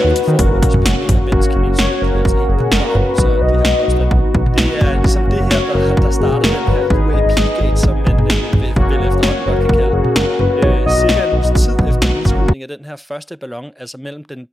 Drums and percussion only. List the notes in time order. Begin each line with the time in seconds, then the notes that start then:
0.16 closed hi-hat
0.39 kick, closed hi-hat
0.62 kick, closed hi-hat, mid tom
0.74 mid tom
0.86 snare, closed hi-hat
1.09 kick, closed hi-hat, mid tom
1.32 kick
1.79 snare
2.25 kick
2.60 mid tom
2.72 snare
2.95 mid tom
3.18 kick
3.65 snare
4.11 kick
4.35 kick
4.46 mid tom
4.58 snare
4.81 kick, mid tom
5.04 kick
5.51 snare
5.97 kick
6.32 mid tom
6.44 snare
6.67 mid tom
6.90 kick
7.37 snare
7.83 kick
8.07 kick, mid tom
8.18 mid tom
8.30 snare
8.53 kick, mid tom
8.76 kick
9.23 snare
9.69 kick
10.04 mid tom
10.16 snare
10.39 mid tom
10.62 kick
11.09 snare
11.55 kick
11.79 kick
11.91 mid tom
12.02 snare
12.25 kick, mid tom
12.48 kick